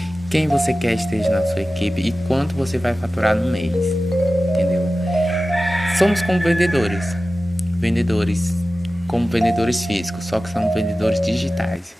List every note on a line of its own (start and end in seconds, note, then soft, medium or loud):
0.00 11.76 F2 medium
0.00 11.76 F3 medium
0.00 0.57 A5 medium
0.50 1.23 F5 medium
1.19 1.27 D#5 medium
1.24 3.27 C#5 medium
3.21 3.77 C5 medium
3.74 4.16 A#4 medium
4.12 4.21 C5 medium
4.20 4.28 C#5 medium
4.27 4.59 C5 medium
4.48 4.57 D#5 soft
4.55 5.10 C#5 medium
5.07 5.16 F5 soft
5.14 5.51 D#5 medium
5.49 8.01 F5 medium
9.41 10.53 F5 medium
10.55 10.61 F5 medium
10.62 11.03 D#5 medium
11.03 11.76 C#5 medium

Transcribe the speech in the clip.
quem você quer esteja na sua equipe e quanto você vai faturar no mês. Entendeu? Somos como vendedores. Vendedores como vendedores físicos, só que são vendedores digitais.